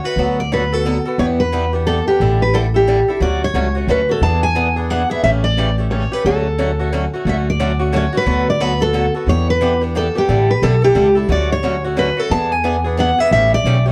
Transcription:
0.04 A3 C#4 F#4 B4
0.16 D2 D3 F#3 B3 F#4 A4
0.40 D5
0.52 D3 F#3 B3 F#4 A4 B4
0.72 B3 F#4 A4
0.85 D3 F#3 B3 F#4 A4
1.05 B3 F#4 A4
1.18 E2 E3 B3 D4 G4 C#5
1.40 B4
1.53 E3 B3 D4 G4
1.73 B3 D4 G4
1.86 E3 B3 D4 G4 A4
2.07 B3 D4 G4
2.20 A1 D3 G3 D4 E4 A4
2.42 B4
2.54 D3 G3 D4 E4 A4
2.74 D4 E4 G4 A4
2.87 D3 G3 D4 E4 A4
3.08 D4 E4 A4
3.20 D2 D3 F#3 A3 C#4 F#4 D5
3.44 C#5
3.54 C#2 D3 F#3 A3 C#4 F#4
3.75 A3 C#4 F#4
3.87 D2 D3 F#3 A3 C#4 F#4 B4
4.09 A3 C#4 F#4 A4
4.21 E2 E3 B3 D4 G#4 A5
4.43 G#5
4.55 E3 B3 D4 G#4
4.76 B3 D4 G#4
4.90 E3 B3 D4 G#4 F#5
5.10 B3 D4 G#4 E5
5.23 A1 C#3 E3 A3 C#4 G4 E5
5.44 D5
5.58 C#3 E3 A3 C#4 G4
5.78 A3 C#4 G4
5.91 C#3 E3 A3 C#4 G4 C#5
6.12 A3 C#4 G4 B4
6.25 D2 D3 F#3 A3 C#4 F#4 A4
6.58 D3 F#3 A3 C#4 F#4
6.80 A3 C#4 F#4
6.93 D3 F#3 A3 C#4 F#4
7.14 A3 C#4 F#4
7.25 D2 D3 F#3 A3 C#4 F#4 E5
7.50 D5
7.59 D3 F#3 A3 C#4 F#4
7.79 A3 C#4 F#4
7.92 D3 F#3 A3 C#4 F#4 C#5
8.13 A3 C#4 F#4
8.17 B4
8.26 D2 D3 F#3 B3 F#4 A4
8.50 D5
8.60 D3 F#3 B3 F#4 A4 B4
8.81 B3 F#4 A4
8.93 D3 F#3 B3 F#4 A4
9.14 B3 F#4 A4
9.26 E2 E3 B3 D4 G4 C#5
9.50 B4
9.61 E3 B3 D4 G4
9.81 B3 D4 G4
9.95 E3 B3 D4 G4 A4
10.15 B3 D4 G4
10.28 A1 D3 G3 D4 E4 A4
10.50 B4
10.62 B1 D3 G3 D4 E4 A4
10.82 D4 E4 G4 A4
10.95 C#2 D3 G3 D4 E4 A4
11.15 D4 E4 A4
11.29 D2 D3 F#3 A3 C#4 F#4 D5
11.52 C#5
11.63 D3 F#3 A3 C#4 F#4
11.84 A3 C#4 F#4
11.96 D3 F#3 A3 C#4 F#4 B4
12.17 A3 C#4 F#4 A4
12.30 E2 E3 B3 D4 G#4 A5
12.52 G#5
12.64 E3 B3 D4 G#4
12.84 B3 D4 G#4
12.97 E3 B3 D4 G#4 F#5
13.18 B3 D4 G#4 E5
13.31 A1 C#3 E3 A3 C#4 G4 E5
13.54 D5
13.65 B1 C#3 E3 A3 C#4 G4
13.86 A3 C#4 G4

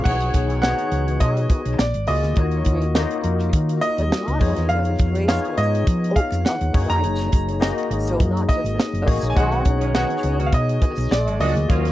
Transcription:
0.04 B1 B3 D#4 F#4 G#4 C#5 F#5, kick, crash
0.20 closed hi-hat
0.34 B1, kick, closed hi-hat
0.50 closed hi-hat
0.62 B3 D#4 F#4 G#4 C#5 F#5, snare
0.78 closed hi-hat
0.92 C#2, closed hi-hat
1.08 closed hi-hat
1.20 B2 D#5, kick, closed hi-hat
1.37 closed hi-hat
1.50 kick, closed hi-hat
1.65 B1, closed hi-hat
1.79 A#1 D5, snare
1.94 G#1, closed hi-hat
2.07 C#2 A#3 F4 F#4 G#4 D5 D#5, open hi-hat
2.23 D2, snare, closed hi-hat
2.36 D#2 A#3 D#4 F4 F#4 C#5, kick, closed hi-hat
2.51 closed hi-hat
2.65 D#2, kick, closed hi-hat
2.82 closed hi-hat
2.95 A#3 D#4 F4 F#4 D#5, snare
3.11 closed hi-hat
3.24 F2, closed hi-hat
3.40 closed hi-hat
3.53 D#3, kick, closed hi-hat
3.69 closed hi-hat
3.81 D#5, closed hi-hat
3.98 D#2, closed hi-hat
4.12 snare
4.28 C#2, closed hi-hat
4.40 F2 B3 D#4 F4 G#4 C#5, kick, open hi-hat
4.56 E2, snare, closed hi-hat
4.69 F2 F5, closed hi-hat
4.85 closed hi-hat
4.99 F2, kick, closed hi-hat
5.15 closed hi-hat
5.28 B3 D#4 F4 G#4 C#5 F5, snare
5.45 closed hi-hat
5.57 G#2 D#5, closed hi-hat
5.75 closed hi-hat
5.87 F3, kick, closed hi-hat
6.04 closed hi-hat
6.16 F5, kick, closed hi-hat
6.32 F2, closed hi-hat
6.45 F#5, snare
6.61 D#2, closed hi-hat
6.73 F#2 A#3 D#4 F#4 G#4 C#5, kick, open hi-hat
6.90 F2 A#5, snare, closed hi-hat
7.04 F#1, closed hi-hat
7.19 snare, closed hi-hat
7.32 F#1, kick, closed hi-hat
7.48 closed hi-hat
7.60 A#3 D#4 F#4 G#4 D#5, snare
7.78 closed hi-hat
7.90 G#1, closed hi-hat
8.07 closed hi-hat
8.20 F#2, kick, closed hi-hat
8.37 closed hi-hat
8.49 D#5, kick, closed hi-hat
8.64 G#1, closed hi-hat
8.80 snare
8.93 F#1, closed hi-hat
9.06 A1 A#3 D#4 F#4 G#4 C#5, kick, open hi-hat
9.23 A#1, closed hi-hat
9.30 G#5
9.35 B1 D#3 G#3 B3 C#4 D#4 F#4 G#4 C#5 F#5, kick, closed hi-hat
9.52 closed hi-hat
9.65 B1, muted clean electric guitar stroke, kick, closed hi-hat
9.81 D#3 G#3 C#4 G#4, closed hi-hat
9.94 D#3 G#3 B3 C#4 D#4 F#4 G#4 C#5 F#5, snare
10.10 muted clean electric guitar stroke, closed hi-hat
10.23 C#2, muted clean electric guitar stroke, closed hi-hat
10.39 D#3 G#3 C#4 F#4, closed hi-hat
10.46 F5
10.52 B2 D#5, kick, closed hi-hat
10.69 muted clean electric guitar stroke, closed hi-hat
10.82 kick, closed hi-hat
10.97 B1, muted clean electric guitar stroke, closed hi-hat
11.11 A#1 D5, muted clean electric guitar stroke, snare
11.26 G#1 F#3 G#3 D4 F#4, closed hi-hat
11.39 C#2 F#3 G#3 A#3 D4 F4 F#4 G#4 D5 D#5, open hi-hat
11.55 D2, muted clean electric guitar stroke, closed hi-hat
11.68 D#2 F#3 A#3 C#4 D#4 F4 F#4 C#5, kick, closed hi-hat
11.85 snare, closed hi-hat

